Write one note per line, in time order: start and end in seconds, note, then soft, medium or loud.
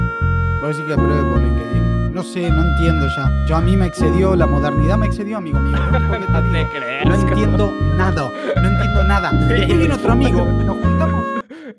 0.00 0.90 G#3 medium
0.00 0.91 A#3 medium
0.00 0.92 C#4 medium
0.00 0.93 F4 medium
0.00 0.93 A#4 medium
0.21 0.55 F1 medium
0.93 3.94 F#3 medium
0.93 3.95 A#3 medium
0.93 3.96 C#4 medium
0.97 1.31 D#2 medium
0.97 3.97 F4 medium
0.97 1.35 C#5 loud
1.35 1.56 C#2 medium
1.35 2.06 D#5 medium
1.73 2.07 A#1 medium
2.44 2.48 F#5 medium
2.49 2.83 C#2 medium
2.49 3.27 F5 medium
2.87 3.07 D#2 medium
3.25 3.59 C#2 medium
3.25 4.03 D#5 medium
3.63 3.83 A#1 medium
3.97 6.98 F#3 medium
3.97 6.98 A#3 medium
3.97 6.99 C#4 medium
4.01 4.35 D#2 medium
4.01 7.00 F4 medium
4.01 4.18 C#5 medium
4.39 4.59 C#2 medium
4.39 5.11 C#5 medium
4.77 5.11 A#1 medium
5.53 5.87 C#2 medium
5.53 5.90 A#4 medium
5.91 6.11 D#2 medium
5.91 7.02 A#4 medium
6.28 6.63 A#1 medium
6.99 9.25 F#3 medium
6.99 9.26 G#3 medium
6.99 7.04 D#5 medium
7.04 7.39 B1 medium
7.04 9.27 C#4 medium
7.04 9.28 D#4 medium
7.04 7.43 C#5 medium
7.42 7.63 G#1 medium
7.42 8.51 D#5 loud
7.80 8.14 F#1 medium
8.56 8.90 B1 medium
8.56 9.65 F5 loud
8.94 9.15 C#2 loud
9.29 9.66 B1 medium
9.29 10.06 F#3 soft
9.29 10.02 G#3 soft
9.29 10.06 C#4 soft
9.29 10.07 D#4 medium
9.70 9.91 F1 medium
9.70 10.06 D#5 medium
10.03 11.41 G#3 medium
10.03 11.41 A#3 medium
10.03 11.41 C#4 medium
10.08 10.42 A#1 loud
10.08 11.41 F4 medium
10.08 10.85 D#5 medium
10.46 10.66 G#1 medium
10.84 11.18 F2 medium
10.84 11.41 C#5 medium